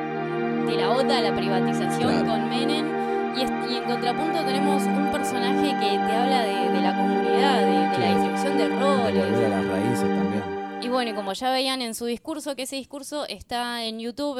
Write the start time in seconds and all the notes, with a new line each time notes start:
Already playing: D#3 A#3 F4 G4 G5
3.83 G3
3.94 D4
5.31 A#4
10.47 F3 G5
10.67 C4
11.17 G#4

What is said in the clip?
de la oda a la privatización con Menem y, y, en contrapunto tenemos un personaje que te habla de, la comunidad, de, la distribución de roles. De volver a las raíces también. Y bueno, y como ya veían en su discurso, que ese discurso está en YouTube,